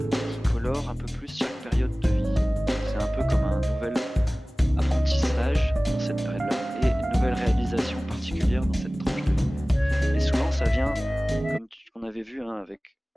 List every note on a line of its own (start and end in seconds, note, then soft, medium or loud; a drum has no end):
0.00 0.61 A1 loud
0.00 0.40 B3 soft
0.00 0.41 C#4 medium
0.00 0.40 G#4 medium
0.00 0.30 A4 medium
0.00 high conga medium
0.00 shaker soft
0.11 snare loud
0.11 closed hi-hat medium
0.11 high conga soft
0.11 shaker medium
0.32 shaker soft
0.44 kick medium
0.44 closed hi-hat medium
0.44 low conga medium
0.44 shaker soft
0.65 1.16 E1 medium
0.65 shaker soft
0.74 closed hi-hat medium
0.74 shaker medium
0.96 shaker soft
1.08 closed hi-hat medium
1.08 shaker soft
1.28 high conga medium
1.28 shaker soft
1.40 snare loud
1.40 closed hi-hat medium
1.40 shaker medium
1.60 shaker soft
1.72 1.98 A1 loud
1.72 kick medium
1.72 closed hi-hat medium
1.72 low conga medium
1.72 shaker soft
1.92 shaker soft
2.03 3.16 G#1 loud
2.03 2.49 F#3 soft
2.03 2.50 C4 medium
2.03 2.50 D#4 medium
2.03 2.23 C5 medium
2.03 kick loud
2.03 closed hi-hat medium
2.03 shaker medium
2.24 2.36 C#5 medium
2.24 shaker soft
2.36 2.69 D#5 medium
2.36 kick loud
2.36 closed hi-hat medium
2.36 shaker soft
2.56 high conga medium
2.56 shaker soft
2.67 2.88 C5 medium
2.67 snare loud
2.67 closed hi-hat medium
2.67 high conga soft
2.67 shaker medium
2.87 2.99 C#5 medium
2.87 shaker soft
2.99 3.20 D#5 loud
2.99 closed hi-hat medium
2.99 low conga medium
2.99 shaker medium
3.19 3.71 C2 medium
3.19 3.32 E5 loud
3.19 shaker soft
3.30 3.60 F#3 soft
3.30 3.60 C4 soft
3.30 3.61 D#4 medium
3.30 3.52 D#5 loud
3.30 kick loud
3.30 closed hi-hat medium
3.30 shaker medium
3.51 3.64 C5 medium
3.51 shaker soft
3.63 4.23 D#5 medium
3.63 closed hi-hat medium
3.63 shaker soft
3.83 high conga medium
3.83 shaker soft
3.95 snare loud
3.95 closed hi-hat medium
3.95 shaker medium
4.15 kick loud
4.15 shaker soft
4.27 closed hi-hat medium
4.27 low conga medium
4.27 shaker soft
4.47 shaker soft
4.58 5.71 C#2 loud
4.58 5.51 E3 medium
4.58 5.51 B3 soft
4.58 5.51 D#4 medium
4.58 kick loud
4.58 closed hi-hat medium
4.58 shaker medium
4.79 snare soft
4.79 shaker soft
4.91 5.12 D#5 medium
4.91 closed hi-hat medium
4.91 shaker soft
5.11 5.22 C#5 medium
5.11 high conga medium
5.11 shaker soft
5.22 5.56 B4 medium
5.22 snare loud
5.22 closed hi-hat medium
5.22 high conga soft
5.22 shaker medium
5.43 shaker soft
5.55 5.76 D#5 medium
5.55 kick medium
5.55 closed hi-hat medium
5.55 low conga medium
5.55 shaker medium
5.76 5.85 G#1 medium
5.76 6.35 D5 medium
5.76 shaker soft
5.85 6.38 A#1 loud
5.85 7.10 G#3 medium
5.85 7.11 C4 medium
5.85 7.11 D4 medium
5.85 closed hi-hat loud
5.85 shaker medium
6.07 shaker soft
6.18 closed hi-hat medium
6.18 shaker soft
6.39 6.84 F5 loud
6.39 high conga soft
6.39 shaker soft
6.50 snare loud
6.50 closed hi-hat medium
6.50 shaker medium
6.71 shaker soft
6.82 7.08 E2 medium
6.82 7.04 E5 loud
6.82 kick medium
6.82 closed hi-hat medium
6.82 low conga medium
6.82 shaker soft
7.02 7.14 F5 loud
7.02 shaker soft
7.13 8.27 D#2 medium
7.13 8.38 F#3 medium
7.13 8.38 A3 soft
7.13 8.38 C#4 medium
7.13 7.75 F#5 loud
7.13 kick loud
7.13 closed hi-hat medium
7.13 shaker medium
7.34 snare soft
7.34 shaker soft
7.46 kick loud
7.46 closed hi-hat medium
7.46 shaker soft
7.67 high conga medium
7.67 shaker soft
7.77 snare loud
7.77 closed hi-hat medium
7.77 low conga medium
7.77 shaker medium
7.98 shaker soft
8.10 open hi-hat medium
8.10 low conga medium
8.10 shaker soft
8.31 8.40 E2 medium
8.31 shaker soft
8.40 8.59 D2 loud
8.40 9.66 F#3 medium
8.40 9.66 G#3 medium
8.40 9.66 C4 medium
8.40 kick loud
8.40 closed hi-hat medium
8.40 shaker medium
8.62 8.72 D2 medium
8.62 high conga medium
8.62 shaker soft
8.73 9.00 D3 medium
8.73 closed hi-hat medium
8.73 shaker soft
8.94 high conga soft
8.94 shaker soft
9.05 9.39 D3 loud
9.05 snare loud
9.05 closed hi-hat loud
9.05 shaker medium
9.26 kick loud
9.26 shaker soft
9.37 9.63 D2 loud
9.37 closed hi-hat medium
9.37 high conga medium
9.37 low conga medium
9.37 shaker medium
9.58 shaker soft
9.69 10.82 C#2 medium
9.69 10.16 C#5 medium
9.69 kick loud
9.69 closed hi-hat medium
9.69 shaker medium
9.89 snare soft
9.89 shaker soft
10.00 10.26 E3 medium
10.00 10.26 B3 medium
10.00 10.27 C#4 medium
10.00 10.27 D#4 medium
10.00 10.27 G#4 medium
10.00 closed hi-hat medium
10.00 shaker soft
10.15 10.56 D#5 medium
10.21 high conga medium
10.21 shaker medium
10.33 snare loud
10.33 closed hi-hat medium
10.33 high conga soft
10.33 shaker medium
10.53 shaker soft
10.57 11.01 E5 medium
10.65 kick medium
10.65 closed hi-hat medium
10.65 low conga medium
10.65 shaker soft
10.86 11.37 G#1 medium
10.86 shaker soft
10.96 closed hi-hat medium
10.96 shaker medium
11.00 11.41 D#5 medium
11.17 shaker soft
11.28 11.30 D#3 medium
11.28 11.59 D#3 medium
11.28 11.59 B3 medium
11.28 11.59 C#4 medium
11.28 11.59 G#4 medium
11.28 closed hi-hat medium
11.28 shaker soft
11.35 11.59 E3 medium
11.43 11.59 E5 medium
11.49 high conga soft
11.49 shaker soft